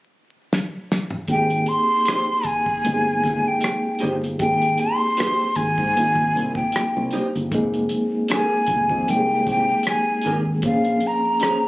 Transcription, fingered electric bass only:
1.29 G#1
2.86 G1
3.25 G1
4.03 G1
4.41 G#1
5.57 G#1
5.79 G#2
5.97 G#1
6.36 C2
6.76 muted fingered electric bass stroke
6.97 C2
7.35 G1
7.53 F1
8.69 F1
8.91 F2
9.09 C2
9.48 C2
10.26 G#1
10.64 A#1

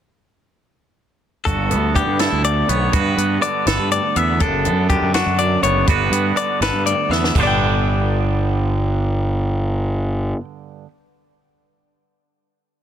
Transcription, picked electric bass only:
1.47 G1
1.71 D2
2.07 G2
2.32 D2
2.69 B1
2.93 G2
3.17 G2
3.66 G1
3.79 G2
4.16 E2
4.40 F#1
4.66 F#2
5.02 F#2
5.26 F#2
5.63 F#1
5.88 G1
6.11 G2
6.61 G1
6.73 G2
7.09 E2
7.35 G1

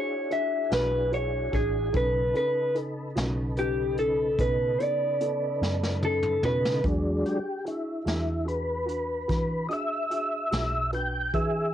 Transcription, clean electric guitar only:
Already playing: C#5
0.32 E5
0.74 B4
1.14 C#5
1.55 G#4
1.97 B4
2.37 B4
3.59 G4
3.99 A4
4.40 B4
4.82 D5
6.05 A4
6.45 B4

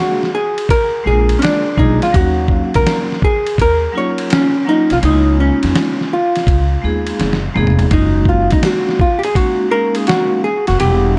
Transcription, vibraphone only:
Already playing: G#3 A#3 D4 G#4 F5
1.04 G#3 A#3 D4 F4 A#4
1.76 G#3 A#3 D4 F4 G#4
2.12 F#3 A#3 C#4 D#4 F5
3.92 F#3 A#3 C#4 D#4 F4
4.65 F#3 A#3 C#4 D#4 F4
5.01 G#3 A#3 B3 D#4 E4
5.11 F4
6.82 G#3 A#3 B3 D#4 G#4
7.54 G#3 A#3 B3 D#4 G#4
7.90 G#3 A#3 C#4 D#4 F4
8.00 F#4
9.34 G#3 A#3 C#4 D#4 F#4
9.71 G#3 A#3 C#4 D#4 F5
10.79 G3 B3 D4 E4 F#5

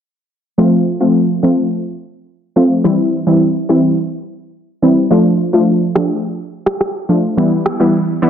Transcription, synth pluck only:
0.58 F3 A3 C4 F4
1.00 F3 A3 C4 F4
1.43 F3 A3 C4 F4
2.56 F3 A3 C4 F4
2.84 E3 G3 C4 E4
3.27 E3 G3 C4 E4
3.69 E3 G3 C4 E4
4.82 E3 G3 C4 E4
5.11 F3 A3 D4 F4
5.53 F3 A3 D4 F4
5.96 F3 A3 D4 F4
7.09 F3 A3 D4 F4
7.37 E3 G3 B3 E4
7.80 E3 G3 B3 E4
8.22 E3 G3 B3 E4

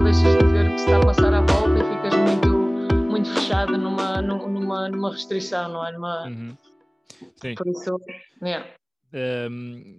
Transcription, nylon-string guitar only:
0.24 E4 G4 B4
0.87 E4 G4 B4
1.02 muted nylon-string guitar stroke
1.49 F#4 A4 E5
2.11 F#4 A4 E5
2.27 muted nylon-string guitar stroke

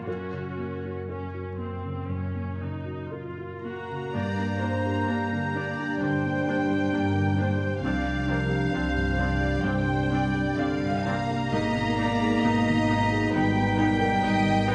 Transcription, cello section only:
0.07 F#2
3.64 A#3
6.01 G3
7.83 F3
9.64 G3
10.58 D3
11.05 A#3
13.34 G3

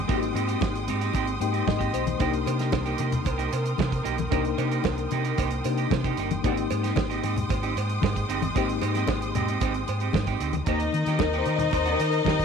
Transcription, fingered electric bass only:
0.09 G#1
0.34 G#2
0.62 G#1
0.88 G#2
1.14 G#1
1.40 G#2
1.68 G#2
1.94 B1
2.20 C2
2.46 C3
2.73 C2
2.99 C3
3.26 C2
3.53 C3
3.79 C3
4.06 B1
4.32 C2
4.58 C3
4.85 C2
5.12 C3
5.38 C2
5.65 C3
5.92 C3
6.18 G1
6.44 G#1
6.71 G#2
6.97 G#1
7.23 G#2
7.51 G#1
7.77 G#2
8.03 G#2
8.29 G1
8.56 G#1
8.82 G#2
9.08 G#1
9.35 G#2
9.61 G#1
9.88 G#2
10.14 G#2
10.40 D2
10.67 D#2
10.94 D#3
11.07 D#3
11.20 D#2
11.47 D#3
11.73 D#2
12.00 D#3
12.26 D#3

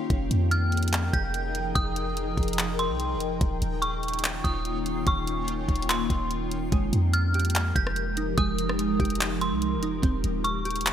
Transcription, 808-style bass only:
0.10 F1
0.31 F2
1.13 F1
1.76 F1
2.37 F1
2.89 C2
3.15 F1
3.41 D#1
3.62 D#1
4.44 D#1
5.07 D#1
5.69 D#1
6.10 D#1
6.72 F1
6.93 F2
7.76 F1
8.38 F1
9.00 F1
9.52 C2
9.77 F1
10.03 D#1
10.24 D#1

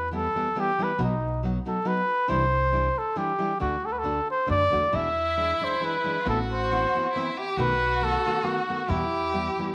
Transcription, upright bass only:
Already playing: E2
0.99 B1
2.30 C2
3.61 D2
4.49 F#2
4.73 E2
4.93 E2
6.27 A1
7.57 B1
8.89 E2

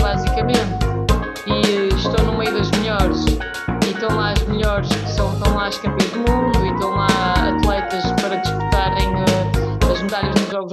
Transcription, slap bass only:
0.13 F#1
0.40 F1
0.54 G#1
0.81 G#1
1.09 A#1
1.50 C#2
1.91 A#1
2.18 G#1
2.32 A#1
2.59 G#1
2.72 A#1
3.00 D#2
3.68 A#1
4.09 G#1
4.50 F#1
4.77 F1
4.91 G#1
5.18 G#1
5.45 A#1
5.86 C#2
6.27 A#1
6.54 G#1
6.68 A#1
6.95 G#1
7.09 A#1
7.36 D#2
8.04 A#1
8.45 G#1
8.86 F#1
9.13 F1
9.27 G#1
9.54 G#1
9.82 A#1
10.22 C#2

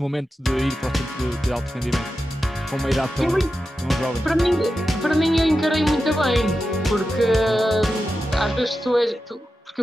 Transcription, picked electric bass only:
0.58 C#2
0.83 C#2
1.20 C#2
1.32 C#2
1.57 C#2
1.81 C#2
2.18 C#2
2.30 C#2
2.55 G#1
2.79 C#2
3.16 C#2
3.29 C#2
3.53 F2
3.78 F2
4.15 C#2
4.27 C#2
4.52 F#2
4.76 F#2
5.13 F#2
5.26 F#2
5.50 F#2
5.75 F#2
6.11 F#2
6.24 F#2
6.48 F#1
6.73 F#2
7.10 F#2
7.22 F#2
7.47 A#2
7.71 F#2
8.08 F#2
8.20 C#2
8.33 C#2

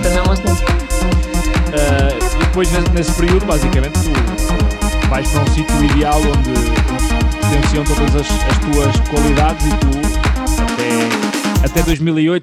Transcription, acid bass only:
0.14 F#3
0.25 F#3
0.47 F4
0.69 F4
0.79 C4
1.01 F#3
1.12 F3
1.34 F3
1.55 F3
1.66 F3
1.88 C4
1.99 F#3
2.21 F#4
2.42 F4
2.53 F3
2.75 F3
2.86 F#3
3.08 F3
3.29 F4
3.40 G#3
3.62 F#3
3.73 F#3
3.95 F#3
4.16 C4
4.27 F#3
4.49 F3
4.60 G#3
4.82 G#3
5.03 G#3
5.14 G#3
5.36 D#4
5.47 A#3
5.69 A#3
5.79 G#3
5.90 G#3
6.01 G#3
6.23 G#3
6.34 A#3
6.56 G#3
6.77 G#3
6.88 C4
7.10 A#3
7.21 A#3
7.42 G#3
7.64 G#3
7.75 D#4
7.97 A#3
8.08 G#3
8.29 G#3
8.51 G#3
8.62 G#3
8.84 D#4
8.95 A#3
9.16 A#3
9.27 G#3
9.38 G#3
9.49 G#3
9.71 G#3
9.82 A#3
10.03 G#3
10.25 G#3
10.36 C4
10.58 A#3
10.69 A#3
10.90 A#3
11.12 G#3
11.23 G#3
11.45 G#3
11.56 F3
11.77 F3

